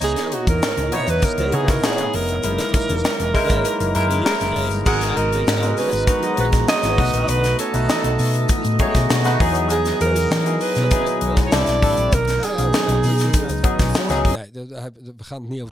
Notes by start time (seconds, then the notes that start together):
Already playing: C#3 E3 B3 D#4 E4 C#5 D#5
0.01 C#2 G#4, closed hi-hat, shaker
0.16 snare, closed hi-hat, shaker
0.32 F#4, closed hi-hat
0.47 E2 A#4, kick, closed hi-hat, shaker
0.62 snare, shaker
0.77 C#2, closed hi-hat, shaker
0.92 B3 D#4 E4 C#5, closed hi-hat
1.07 E2 B4, closed hi-hat, shaker
1.22 A#4, kick, closed hi-hat, shaker
1.38 C#2, closed hi-hat, shaker
1.52 C#3 B3 D#4 E4 G#4 C#5, closed hi-hat
1.68 A#4, kick, snare, closed hi-hat, shaker
1.83 B3 D#4 E4 G#4 C#5, snare, shaker
1.98 closed hi-hat, shaker
2.13 F1 A#4, open hi-hat
2.28 closed hi-hat, shaker
2.43 F#1 E3 F#3 G#3 A#3 D#4 E4 A#4, closed hi-hat, shaker
2.58 snare, closed hi-hat, shaker
2.74 kick, closed hi-hat, shaker
2.89 E1, closed hi-hat, shaker
3.04 snare, shaker
3.20 E1, closed hi-hat, shaker
3.34 G#3 D#4 E4 A#4, kick, open hi-hat, shaker
3.49 G#1, kick, closed hi-hat, shaker
3.65 closed hi-hat, shaker
3.80 F#1, closed hi-hat, shaker
3.95 F#2 G#3 D#4 E4 A#4, closed hi-hat
4.11 closed hi-hat, shaker
4.25 G#3 D#4 E4 A#4, snare, shaker
4.40 F#1, snare, closed hi-hat, shaker
4.56 F#1, open hi-hat
4.71 G1, closed hi-hat, shaker
4.86 G#1 G#3 B3 D#4 F#4 G#4 A#4 F#5 A#5, kick, crash, shaker
5.01 snare, closed hi-hat, shaker
5.16 G#1 D#4 A#4 D#5, closed hi-hat, shaker
5.32 closed hi-hat, shaker
5.47 G#2, snare, shaker
5.62 G#3 B3 D#4 F#4 G#4 B4, closed hi-hat, shaker
5.77 C#4 B4 C#5, open hi-hat, shaker
5.92 G#1, closed hi-hat, shaker
6.07 G#3 B3 D#4 F#4 A#5, kick, closed hi-hat, shaker
6.23 D#4 D#5, closed hi-hat, shaker
6.37 A#1 B3 B4, closed hi-hat
6.52 kick, snare, closed hi-hat, shaker
6.68 G#3 B3 D#4 F#4 C#5 D#5, snare, shaker
6.83 G#1, snare, closed hi-hat, shaker
6.98 B1 A3 B3 D#4 F#4 B4 D#5, kick, open hi-hat
7.13 A#1, closed hi-hat, shaker
7.28 B1 B4, closed hi-hat, shaker
7.44 snare, closed hi-hat, shaker
7.59 C#4 A4 C#5, closed hi-hat, shaker
7.74 B1 A3 B3 D#4 F#4 B4 D#5, closed hi-hat, shaker
7.88 D#4 D#5, snare, shaker
8.04 B1, closed hi-hat, shaker
8.19 B2, open hi-hat, shaker
8.33 closed hi-hat, shaker
8.49 kick, closed hi-hat, shaker
8.64 A2, closed hi-hat, shaker
8.79 A3 B3 C#4 D#4 F#4 G#4 C#5, kick, closed hi-hat
8.95 B2, kick, snare, closed hi-hat, shaker
9.10 B2, snare, shaker
9.24 A3 B3 D#4 F#4 B4, snare, closed hi-hat, shaker
9.40 E2 E3 F#3 B3 D#4 E4 F#4 G#4, kick, open hi-hat
9.54 closed hi-hat, shaker
9.69 G#4, closed hi-hat, shaker
9.85 snare, closed hi-hat, shaker
10.01 E2 A#4, closed hi-hat, shaker
10.16 closed hi-hat, shaker
10.31 E3, snare, shaker
10.45 F#3 B3 D#4 E4 G#4, closed hi-hat, shaker
10.60 B4, open hi-hat, shaker
10.75 B2, snare, closed hi-hat, shaker
10.91 F#3 B3 D#4 E4 G#4, kick, closed hi-hat, shaker
11.06 closed hi-hat, shaker
11.21 B1, closed hi-hat
11.37 kick, snare, closed hi-hat, shaker
11.46 C#5
11.52 C2 C3 G3 A3 C4 D4 E4 A4 D5, snare, shaker
11.66 B1, snare, closed hi-hat, shaker
11.82 A1 G3 C4 D4 E4 A4, kick, open hi-hat
11.97 A#1, closed hi-hat, shaker
12.12 B1 G#3 B3 D#4 A#4, kick, closed hi-hat, shaker
12.28 snare, closed hi-hat, shaker
12.43 G#4, closed hi-hat, shaker
12.58 B1 F#3 B3 C#4 D#4 G#4, closed hi-hat, shaker
12.73 snare, shaker
12.88 B1, closed hi-hat, shaker
13.03 B2, open hi-hat, shaker
13.18 snare, closed hi-hat, shaker
13.33 kick, closed hi-hat, shaker
13.49 C#2, closed hi-hat, shaker
13.63 F#3 B3 C#4 D#4 G#4, kick, closed hi-hat
13.79 B1, kick, snare, closed hi-hat, shaker
13.94 snare, shaker
14.08 C#2 F#3 B3 C#4 D#4 G#4, snare, closed hi-hat, shaker
14.25 F#1, kick, open hi-hat